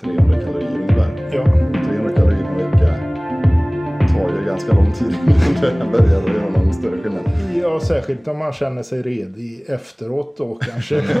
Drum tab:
HH |x--x--x--x--x--x--x--x--x--x--x-----x--x-----x--|x--x--x--x--x--x--x--x--x--x--x--x--x--x--x--x--|x--x--x--x--x--x--x--x--x--x--x--x--x--x--x--x--|x--x--x--x--x--x-----x--x--x--x-xxx-x--x--x-----|
SD |------------------o-----------------o-----------|------------------------------------o-----------|------------------o-----------------o-----------|------------------------------------o-----------|
BD |---o--------------o-----------o--------------o--|---------o--------------o-----------o-----------|---o-----------o--------------o-----------o-----|---------o-----------o--------------o-----------|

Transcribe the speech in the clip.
300 kalorier ungefär. ja, Och 300 kalorier på en vecka tar ju ganska lång tid innan det börjar att göra någon större skillnad. ja, särskilt om man känner sig redig efteråt då kanske.